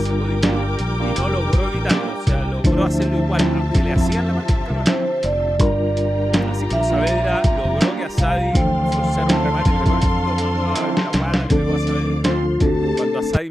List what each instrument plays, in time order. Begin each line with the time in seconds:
Already playing: fingered electric bass G1, reed electric piano G3 D4 F4 A#4, tonewheel organ G3 D4 G4 A#4, string section A#4 G5 D6
0.05 closed hi-hat
0.43 clean electric guitar A#3 D4 F4, snare, closed hi-hat
0.79 fingered electric bass A#1, closed hi-hat
1.00 clean electric guitar A#3 D4 F4
1.16 fingered electric bass F1, closed hi-hat
1.53 kick, closed hi-hat
1.74 fingered electric bass A1
1.89 clean electric guitar A#3 D4 F4, snare, closed hi-hat
2.27 fingered electric bass C2, kick, closed hi-hat
2.63 fingered electric bass D2, tonewheel organ D3 C4 E5, reed electric piano F3 D4 E4 C5, string section F4 E5 A5, kick, closed hi-hat
3.02 closed hi-hat
3.38 clean electric guitar F3 C4 E4, snare, closed hi-hat
3.75 fingered electric bass F2, kick, closed hi-hat
3.96 clean electric guitar F3 C4 E4, kick
4.12 closed hi-hat
4.48 muted fingered electric bass stroke, kick, closed hi-hat
4.70 fingered electric bass C2
4.86 clean electric guitar F3 C4 E4, vibraphone C5, snare, closed hi-hat
5.23 fingered electric bass F1, vibraphone D5, closed hi-hat
5.59 fingered electric bass G1, reed electric piano G3 D4 F4 A#4, tonewheel organ G3 D4 F4 A#4, string section F4 G4 A#5, kick, closed hi-hat
5.97 closed hi-hat
6.33 clean electric guitar A#3 D4 F4, snare, closed hi-hat
6.70 fingered electric bass A#1, vibraphone E5, closed hi-hat
6.90 clean electric guitar A#3 D4 F4
7.07 closed hi-hat
7.44 muted fingered electric bass stroke, kick, closed hi-hat
7.65 fingered electric bass F1
7.80 clean electric guitar A#3 D4 F4, snare, closed hi-hat
8.18 fingered electric bass C2, vibraphone F5, kick, closed hi-hat
8.53 fingered electric bass D2, tonewheel organ D3 C4 D4 F5, reed electric piano E3 F3 D4 C5, string section A4 F5 C6, vibraphone G5, kick, closed hi-hat
8.92 closed hi-hat
9.28 clean electric guitar F3 C4 E4, vibraphone A5, snare, closed hi-hat
9.65 fingered electric bass F2, kick, closed hi-hat
9.85 clean electric guitar F3 C4 E4, kick, closed hi-hat
10.02 kick, closed hi-hat
10.38 closed hi-hat
10.75 clean electric guitar F3 C4 E4, closed hi-hat
10.97 snare
11.13 fingered electric bass C2, snare, closed hi-hat
11.34 snare
11.50 fingered electric bass D2, tonewheel organ D3 A3 C4 F4, reed electric piano F3 C4 D4 A4, string section D5 D6, kick, closed hi-hat
11.87 closed hi-hat
12.24 clean electric guitar C4 F4 A4, vibraphone F4, string section C5 C6, snare, closed hi-hat
12.60 fingered electric bass D2, reed electric piano A3 C4 D4 A4, vibraphone F#4, tonewheel organ A4, string section A4 A5, kick, closed hi-hat
12.83 vibraphone G4
12.97 vibraphone A4, closed hi-hat
13.33 closed hi-hat